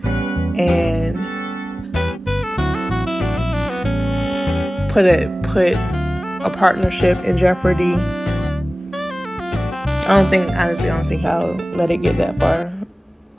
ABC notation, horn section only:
X:1
M:4/4
L:1/16
Q:1/4=95
K:Dmix
V:1 name="Horn section"
[B,^CGB]3 z3 [GA] [B,CGA]4 z4 z | [CDEF]3 z3 [EA] [CDEF] [B,^CGA]6 z2 | z16 | z16 |
z16 |]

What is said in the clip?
and put it put a partnership in jeopardy. I don't think honestly I don't think I'll let it get that far.